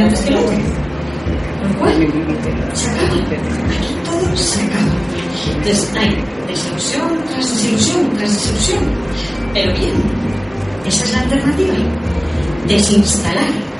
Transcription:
Already playing: F3 A#3 D4 G4
0.05 A#1 A#4, kick, closed hi-hat
0.35 A#1 F3 A#3 D4 F4 G4, closed hi-hat
0.50 F3 A#3 D4 F4, closed hi-hat
0.65 D2, kick, snare, closed hi-hat
0.95 D2 F3 A#3 D4 F4 D#5, closed hi-hat
1.10 F3 A#3 D4 F4, closed hi-hat
1.18 D#5
1.25 D#2 D5, kick, closed hi-hat
1.55 D#2 G3 A#3 D#4 G4, closed hi-hat
1.70 G3 A#3 D#4 G4, closed hi-hat
1.85 D#2 C5, kick, snare, closed hi-hat
2.15 D#2 G3 A#3 D#4 G4 D5, closed hi-hat
2.30 G3 A#3 D#4 G4, closed hi-hat
2.45 D#2 C5, kick, closed hi-hat
2.75 D#2 G3 A#3 D#4 A#4, closed hi-hat
2.90 G3 A#3 D#4 G4, closed hi-hat
3.05 G2, kick, snare, closed hi-hat
3.35 D#2 G3 A#3 D#4 G4, closed hi-hat
3.50 G3 A#3 D#4 G4, closed hi-hat
3.65 F2, kick, closed hi-hat
3.95 F2 G3 C4 F4 G4, closed hi-hat
4.10 G3 C4 F4 G4, closed hi-hat
4.25 F2 A#4, kick, snare, closed hi-hat
4.55 F2 G3 C4 F4 G4 A#4, closed hi-hat
4.70 G3 C4 F4 G4, closed hi-hat
4.85 F2 C5, kick, closed hi-hat
5.15 F2 G3 C4 F4 G4 C5, closed hi-hat
5.30 G3 C4 F4 G4, closed hi-hat
5.45 G2 G4, kick, snare, closed hi-hat
5.75 A#1 G3 C4 F4 A#4, closed hi-hat
5.90 G3 C4 F4 G4, closed hi-hat
6.05 kick, snare
6.35 G3 C4 E4 G4
6.50 G3 C4 E4 G4
6.65 C5
6.95 G3 C4 E4 G4 C5
7.10 G3 C4 E4 G4
7.25 E4
7.55 G3 C4 E4 G4
7.70 G3 C4 E4 G4
8.15 G3 C4 E4 G4
8.30 G3 C4 E4 G4
8.45 G1 G3 G4, kick, closed hi-hat, crash
8.60 closed hi-hat
8.75 G1 G3 A#3 D4 G4 A#4, kick, closed hi-hat
8.90 G3 A#3 D4 G4, closed hi-hat
9.05 G1 G3 C5, snare, closed hi-hat
9.20 closed hi-hat
9.35 G1 G3 A#3 D4 G4 A#4, closed hi-hat
9.50 closed hi-hat
9.65 G1 G3, kick, closed hi-hat
9.80 closed hi-hat
9.95 G2 G3 A#3 D4 G4 A#4, kick, closed hi-hat
10.10 G3 A#3 D4 G4, closed hi-hat
10.25 G1 G3 G4, snare, closed hi-hat
10.40 closed hi-hat
10.55 G1 G3 A#3 D4 F4 G5, closed hi-hat
10.70 G3 A#3 D4 G4, closed hi-hat
10.85 D#2 F3 D#5, closed hi-hat
11.00 closed hi-hat
11.15 D#2 F3 A#3 D#4 F4 C5, kick, closed hi-hat
11.30 F3 A#3 D#4 F4, closed hi-hat
11.45 D#2 F3, snare, closed hi-hat
11.60 closed hi-hat
11.75 D#2 F3 A#3 D#4 F4, closed hi-hat
11.90 closed hi-hat
12.05 D#2 F3 A#4, kick, closed hi-hat
12.20 closed hi-hat
12.35 D#3 F3 A#3 D#4 F4 G#4, kick, closed hi-hat
12.50 F3 A#3 D#4 F4, closed hi-hat
12.65 D#2 F3, snare, closed hi-hat
12.80 closed hi-hat
12.95 D#2 F3 A#3 D#4 G4 F5, closed hi-hat
13.10 F3 A#3 D#4 F4, closed hi-hat
13.25 C2 D#3 G3 C4 D#4 D#5, kick, closed hi-hat

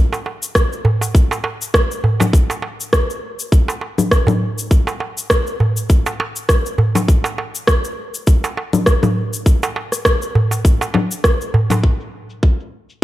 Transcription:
0.13 darbuka tek, shaker
0.26 darbuka ka
0.43 shaker
0.55 kick, cross-stick, shaker
0.73 shaker
0.85 darbuka dum
1.01 darbuka tek, shaker
1.15 kick, shaker
1.31 darbuka tek, shaker
1.44 darbuka ka, darbuka tek
1.62 shaker
1.74 kick, cross-stick, shaker
1.91 shaker
2.04 darbuka dum
2.20 darbuka ka, darbuka tek, low conga, shaker
2.33 kick, shaker
2.50 darbuka tek, shaker
2.62 darbuka ka
2.81 shaker
2.93 kick, cross-stick, shaker
3.10 shaker
3.39 shaker
3.52 kick, shaker
3.68 darbuka tek, shaker
3.81 darbuka ka
3.98 low conga, shaker
4.11 kick, cross-stick, shaker
4.27 darbuka dum, low conga, shaker
4.58 shaker
4.71 kick, shaker
4.87 darbuka tek, shaker
5.00 darbuka ka
5.18 shaker
5.30 kick, cross-stick, shaker
5.47 shaker
5.60 darbuka dum
5.77 shaker
5.90 kick, shaker
6.06 darbuka tek, shaker
6.20 darbuka ka, darbuka tek
6.36 shaker
6.49 kick, cross-stick, shaker
6.66 shaker
6.78 darbuka dum
6.95 darbuka ka, darbuka tek, low conga, shaker
7.08 kick, shaker
7.24 darbuka tek, shaker
7.38 darbuka ka
7.55 shaker
7.67 kick, cross-stick, shaker
7.84 shaker
8.14 shaker
8.27 kick, shaker
8.44 darbuka tek, shaker
8.57 darbuka ka
8.73 low conga, shaker
8.86 kick, cross-stick, shaker
9.03 low conga, darbuka dum, shaker
9.33 shaker
9.46 kick, shaker
9.63 darbuka tek, shaker
9.76 darbuka ka
9.92 cross-stick, shaker
10.05 kick, cross-stick, shaker
10.22 shaker
10.35 darbuka dum
10.51 darbuka tek, shaker
10.65 kick, shaker
10.81 darbuka tek, shaker
10.94 darbuka ka, darbuka tek, low conga
11.11 shaker
11.24 kick, cross-stick, shaker
11.41 shaker
11.54 darbuka dum
11.70 darbuka ka, darbuka tek, darbuka dum, low conga, shaker
11.84 kick
12.00 shaker
12.30 shaker
12.43 kick
12.60 shaker
12.90 shaker

